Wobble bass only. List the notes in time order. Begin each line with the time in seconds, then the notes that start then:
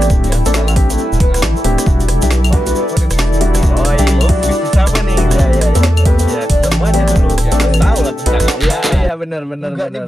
0.10 D1
0.46 A1
1.12 D1
1.42 A1
1.64 D1
1.86 E1
2.22 B1
2.97 B1
3.11 E1
3.63 E1
3.99 B1
4.73 B1
4.87 E1
5.39 A1
5.75 E2
6.50 E1
6.63 A1
7.16 D1
7.52 A1
8.26 B1
8.40 A1
8.62 F#1
8.92 E1